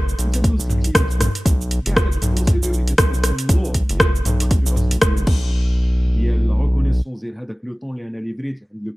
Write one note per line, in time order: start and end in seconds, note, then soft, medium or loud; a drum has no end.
0.00 0.14 F#1 medium
0.09 cabasa medium
0.18 0.52 B1 loud
0.18 closed hi-hat soft
0.18 cabasa medium
0.34 closed hi-hat soft
0.34 cabasa medium
0.44 kick loud
0.44 closed hi-hat medium
0.44 cabasa medium
0.59 0.90 B1 medium
0.59 cabasa loud
0.70 mid tom medium
0.70 cabasa medium
0.84 closed hi-hat soft
0.84 cabasa medium
0.95 1.29 B1 medium
0.95 kick loud
0.95 cross-stick loud
0.95 closed hi-hat medium
0.95 cabasa medium
1.11 cabasa medium
1.21 cross-stick medium
1.21 closed hi-hat medium
1.21 mid tom loud
1.21 cabasa medium
1.35 closed hi-hat soft
1.35 cabasa medium
1.46 1.79 B1 loud
1.46 kick loud
1.46 closed hi-hat medium
1.46 cabasa medium
1.61 cabasa medium
1.71 closed hi-hat medium
1.71 cabasa soft
1.86 2.17 F#1 medium
1.86 closed hi-hat soft
1.86 cabasa medium
1.96 kick loud
1.96 cross-stick loud
1.96 cabasa medium
2.12 cabasa medium
2.22 2.56 B1 loud
2.22 closed hi-hat soft
2.22 mid tom medium
2.22 cabasa medium
2.37 closed hi-hat soft
2.37 cabasa medium
2.47 kick loud
2.47 closed hi-hat medium
2.47 mid tom medium
2.47 cabasa soft
2.62 2.94 B1 medium
2.62 cabasa medium
2.73 cabasa medium
2.88 closed hi-hat soft
2.88 cabasa medium
2.98 3.32 B1 medium
2.98 kick loud
2.98 cross-stick loud
2.98 closed hi-hat medium
2.98 cabasa medium
3.14 cabasa soft
3.24 cross-stick medium
3.24 closed hi-hat medium
3.24 cabasa medium
3.38 closed hi-hat soft
3.38 cabasa medium
3.49 3.83 B1 loud
3.49 kick loud
3.49 closed hi-hat medium
3.49 cabasa medium
3.65 cabasa medium
3.74 kick medium
3.74 closed hi-hat medium
3.74 cabasa medium
3.89 4.21 F#1 medium
3.89 closed hi-hat soft
3.89 cabasa soft
4.00 kick loud
4.00 cross-stick loud
4.00 cabasa medium
4.16 cabasa medium
4.25 4.59 B1 loud
4.25 closed hi-hat soft
4.25 mid tom medium
4.25 cabasa medium
4.40 closed hi-hat medium
4.40 cabasa medium
4.51 kick loud
4.51 closed hi-hat medium
4.51 cabasa medium
4.66 4.97 B1 loud
4.66 cabasa medium
4.76 mid tom medium
4.76 cabasa medium
4.91 closed hi-hat soft
4.91 cabasa medium
5.01 5.26 F#1 loud
5.01 kick loud
5.01 cross-stick loud
5.01 closed hi-hat medium
5.01 cabasa medium
5.17 cabasa medium
5.27 7.01 B1 loud
5.27 kick loud
5.27 crash medium